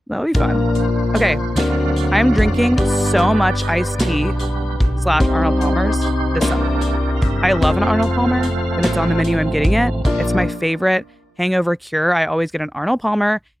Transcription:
0.34 fingered electric bass A#1, grand piano A#2 A#3 D4 F4 A#4, tonewheel organ F3 A#3 D4 F4 A#4, kick, closed hi-hat, tambourine
0.75 tonewheel organ F4 C5, closed hi-hat
1.15 closed hi-hat, tambourine
1.56 fingered electric bass D2, grand piano D3 C4 D4 F#4 A#4, tonewheel organ F#3 A#3 C4 F#4 D5 F5, snare, closed hi-hat, tambourine
1.96 closed hi-hat, tambourine
2.38 fingered electric bass F1, kick, closed hi-hat
2.76 fingered electric bass G1, grand piano G2 B3 D4 G4 B4, tonewheel organ G3 B3 D4 G4 B4 D5, kick, closed hi-hat, tambourine
3.18 closed hi-hat
3.59 tonewheel organ D#5, closed hi-hat, tambourine
3.72 tonewheel organ D5
3.81 tonewheel organ C5
3.91 tonewheel organ D5
3.98 fingered electric bass B1, tonewheel organ D4 G4 B4, snare, closed hi-hat, tambourine
4.39 tonewheel organ G3 B3 D4, closed hi-hat, tambourine
4.80 fingered electric bass B1, kick, closed hi-hat
5.18 fingered electric bass C2, grand piano C3 C4 D#4 G4 C5, tonewheel organ G3 C4 D#4 G4 A#4, kick, closed hi-hat, tambourine
5.60 tonewheel organ D#4 G4 C5, closed hi-hat
6.01 closed hi-hat, tambourine
6.40 fingered electric bass C2, grand piano C3 D4 E4 A#4 C5, tonewheel organ E3 A#3 D4 G4 A#4 D5, snare, closed hi-hat, tambourine
6.81 closed hi-hat, tambourine
7.17 tonewheel organ E5 F5
7.22 fingered electric bass G1, kick, closed hi-hat
7.61 fingered electric bass F1, tonewheel organ F3 A3 C4 A4 C5 F5, grand piano C4 F4 A4 C5, kick, closed hi-hat, tambourine
8.03 closed hi-hat
8.43 closed hi-hat, tambourine
8.83 fingered electric bass A1, snare, closed hi-hat, tambourine
9.24 closed hi-hat, tambourine
9.64 fingered electric bass A1, kick, closed hi-hat
10.04 fingered electric bass A#1, grand piano A#1 D4 F4 A#4 D5, tonewheel organ A#3 D4 F4 D5, kick, crash, tambourine

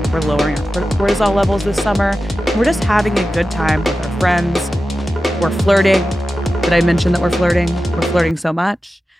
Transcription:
Already playing: analog synth pad G#3 D#4 B4 F#5
0.04 detuned saw bass B1, kick, closed hi-hat, ride
0.13 cross-stick
0.22 closed hi-hat, open hi-hat
0.39 detuned saw bass G#1, snare, closed hi-hat, ride
0.56 kick, closed hi-hat, ride
0.65 ride
0.74 closed hi-hat, ride
0.82 cross-stick
0.91 detuned saw bass F#1, kick, closed hi-hat, ride
1.00 cross-stick
1.09 snare, closed hi-hat, ride
1.17 snare
1.26 detuned saw bass G#1, closed hi-hat, ride
1.43 detuned saw bass G#1, analog synth pad F5, kick, closed hi-hat, ride
1.52 cross-stick, snare
1.60 closed hi-hat, ride
1.78 snare, closed hi-hat, ride
1.95 kick, closed hi-hat, ride
2.13 closed hi-hat, ride
2.21 snare
2.30 detuned saw bass A#1, kick, closed hi-hat, ride
2.39 cross-stick
2.47 snare, closed hi-hat, ride
2.56 snare
2.65 closed hi-hat, ride
2.82 detuned saw bass B1, kick, closed hi-hat, ride
2.91 cross-stick
2.99 closed hi-hat, open hi-hat
3.17 detuned saw bass A#1, snare, closed hi-hat, ride
3.34 kick, closed hi-hat, ride
3.43 ride
3.51 closed hi-hat, ride
3.60 cross-stick
3.69 detuned saw bass G#1, kick, closed hi-hat, ride
3.77 cross-stick
3.86 detuned saw bass B1, snare, closed hi-hat, ride
3.95 snare
4.03 closed hi-hat, ride
4.21 detuned saw bass C#2, analog synth pad F4 C#5 F5, kick, closed hi-hat, ride
4.29 cross-stick, snare
4.38 closed hi-hat, ride
4.55 snare, closed hi-hat, ride
4.73 kick, closed hi-hat, ride
4.90 closed hi-hat, ride
4.99 snare
5.07 detuned saw bass D#2, kick, closed hi-hat, ride
5.16 cross-stick
5.25 snare, closed hi-hat, ride
5.33 snare
5.42 closed hi-hat, ride
5.59 detuned saw bass F2, kick, closed hi-hat, ride
5.68 cross-stick
5.77 closed hi-hat, open hi-hat
5.94 detuned saw bass C#2, snare, closed hi-hat, ride
6.11 kick, closed hi-hat, ride
6.20 ride
6.29 closed hi-hat, ride
6.37 cross-stick
6.46 detuned saw bass B1, kick, closed hi-hat, ride
6.55 cross-stick
6.63 snare, closed hi-hat, ride
6.72 snare
6.81 detuned saw bass C#2, closed hi-hat, ride
6.98 detuned saw bass C#2, analog synth pad B4, kick, closed hi-hat, ride
7.07 cross-stick, snare
7.15 closed hi-hat, ride
7.33 snare, closed hi-hat, ride
7.50 kick, closed hi-hat, ride
7.67 closed hi-hat, ride
7.76 snare
7.85 detuned saw bass D#2, kick, closed hi-hat, ride
7.93 cross-stick
8.02 snare, closed hi-hat, ride
8.11 snare
8.19 closed hi-hat, ride

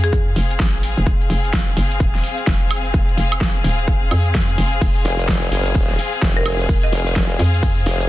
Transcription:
Already playing: fm bass F2, string section C4 G#4 F5
0.04 marimba G#4, closed hi-hat
0.13 kick, closed hi-hat
0.36 fm bass F1, open hi-hat
0.51 closed hi-hat
0.60 fm bass G#1, kick, snare, closed hi-hat
0.83 open hi-hat
0.97 fm bass F1, closed hi-hat
1.07 fm bass F1, kick, closed hi-hat
1.21 closed hi-hat
1.30 fm bass F1, open hi-hat
1.44 closed hi-hat
1.53 kick, snare, closed hi-hat
1.68 closed hi-hat
1.77 fm bass F#1, open hi-hat
1.91 closed hi-hat
2.00 fm bass D#1, kick, closed hi-hat
2.15 snare
2.24 open hi-hat
2.38 closed hi-hat
2.47 fm bass F1, kick, snare, closed hi-hat
2.71 open hi-hat, high woodblock
2.85 closed hi-hat
2.94 fm bass F1, kick, closed hi-hat
3.09 closed hi-hat
3.17 fm bass F1, open hi-hat
3.32 closed hi-hat, high woodblock
3.41 kick, snare, closed hi-hat
3.55 closed hi-hat
3.64 fm bass D#1, open hi-hat
3.79 closed hi-hat
3.88 kick, closed hi-hat
4.11 fm bass F2, open hi-hat, high woodblock
4.26 closed hi-hat
4.35 kick, snare, closed hi-hat
4.49 closed hi-hat
4.58 fm bass F1, open hi-hat
4.73 closed hi-hat
4.81 fm bass F1, kick, closed hi-hat, ride, shaker
4.95 closed hi-hat, shaker
5.05 wobble bass F1, open hi-hat
5.20 closed hi-hat, shaker
5.28 kick, snare, closed hi-hat, ride, shaker
5.43 closed hi-hat, shaker
5.52 wobble bass F#1, open hi-hat
5.65 closed hi-hat, shaker
5.74 wobble bass D#1, kick, closed hi-hat, ride, shaker
5.89 snare, shaker
5.99 open hi-hat
6.13 closed hi-hat, shaker
6.22 wobble bass F1, kick, snare, closed hi-hat, ride, shaker
6.35 marimba A#4, shaker
6.46 marimba A#4, open hi-hat, high woodblock
6.60 closed hi-hat, shaker
6.69 fm bass F1, kick, closed hi-hat, ride, shaker
6.83 marimba D#5, closed hi-hat, shaker
6.92 wobble bass F1, open hi-hat
7.06 closed hi-hat, shaker
7.16 kick, snare, closed hi-hat, ride, shaker
7.30 closed hi-hat, shaker
7.39 fm bass F2, open hi-hat
7.53 closed hi-hat, shaker
7.63 kick, closed hi-hat, ride, shaker
7.77 shaker
7.86 wobble bass F1, open hi-hat
8.01 closed hi-hat, shaker

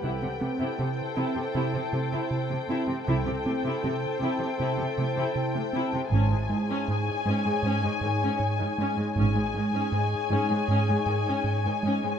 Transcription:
0.03 double bass section C2, cello section C3, analog synth bass C3, viola section E4 A4, ambient pad E4 C5 A5, violin section G5
0.21 cello section C3, viola section C4
0.40 cello section C3, viola section A3, analog synth bass C4
0.59 cello section C3, viola section E4
0.78 cello section C3, analog synth bass C3, viola section C4
1.16 cello section C3, analog synth bass C4, viola section E4
1.35 cello section C3, viola section C4
1.54 analog synth bass C3, cello section C3, viola section E4
1.73 cello section C3, viola section C4
1.92 cello section C3, analog synth bass C3, viola section A3
2.12 cello section C3, viola section E4
2.31 analog synth bass C3
2.49 cello section C3, viola section A3
2.68 cello section C3, analog synth bass C4, viola section E4
2.87 cello section C3, viola section C4
3.07 double bass section C2, cello section C3, analog synth bass C3, viola section E4 A4, ambient pad E4 C5 A5, violin section G5
3.26 cello section C3, viola section C4
3.45 cello section C3, viola section A3, analog synth bass C4
3.64 cello section C3, viola section E4
3.83 cello section C3, analog synth bass C3, viola section C4
4.21 cello section C3, analog synth bass C4, viola section E4
4.39 cello section C3, viola section C4
4.59 cello section C3, analog synth bass C3, viola section E4
4.78 cello section C3, viola section C4
4.97 cello section C3, analog synth bass C3, viola section A3
5.16 cello section C3, viola section E4
5.36 analog synth bass C3
5.55 cello section C3, viola section A3
5.73 cello section C3, analog synth bass C4, viola section E4
5.93 cello section C3, viola section C4
6.12 double bass section G#1, cello section G#2, analog synth bass G#2, viola section C#4 G#4, ambient pad D#4 C#5 G#5, violin section G#5
6.31 cello section G#2, viola section G#3
6.49 cello section G#2, viola section D#3, analog synth bass G#3
6.69 cello section G#2, viola section C#4
6.88 analog synth bass G#2, cello section G#2, viola section G#3
7.26 cello section G#2, analog synth bass G#3, viola section C#4
7.45 cello section G#2, viola section G#3
7.63 analog synth bass G#2, cello section G#2, viola section C#4
7.83 cello section G#2, viola section G#3
8.01 analog synth bass G#2, cello section G#2, viola section D#3
8.22 cello section G#2, viola section C#4
8.39 analog synth bass G#2
8.59 cello section G#2, viola section D#3
8.78 cello section G#2, analog synth bass G#3, viola section C#4
8.97 cello section G#2, viola section G#3
9.16 double bass section G#1, analog synth bass G#2, cello section G#2, viola section C#4 G#4, ambient pad D#4 C#5 G#5, violin section G#5
9.35 cello section G#2, viola section G#3
9.54 cello section G#2, viola section D#3, analog synth bass G#3
9.73 cello section G#2, viola section C#4
9.92 analog synth bass G#2, cello section G#2, viola section G#3
10.30 cello section G#2, analog synth bass G#3, viola section C#4
10.50 cello section G#2, viola section G#3
10.68 analog synth bass G#2, cello section G#2, viola section C#4
10.88 cello section G#2, viola section G#3
11.06 analog synth bass G#2, cello section G#2, viola section D#3
11.26 cello section G#2, viola section C#4
11.44 analog synth bass G#2
11.65 cello section G#2, viola section D#3
11.83 cello section G#2, analog synth bass G#3, viola section C#4
12.02 cello section G#2, viola section G#3

